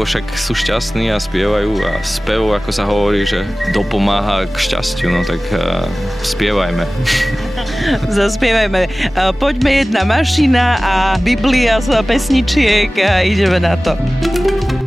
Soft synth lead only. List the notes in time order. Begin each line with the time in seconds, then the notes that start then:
2.70 B4
3.47 D5
4.24 E5
4.45 D5
4.63 C5
5.01 B4
5.78 B4
6.55 D5
6.94 C5
7.71 E5
10.02 F#5
10.80 E5
11.18 D5
11.95 B4
13.10 D5
13.50 E5
14.25 G5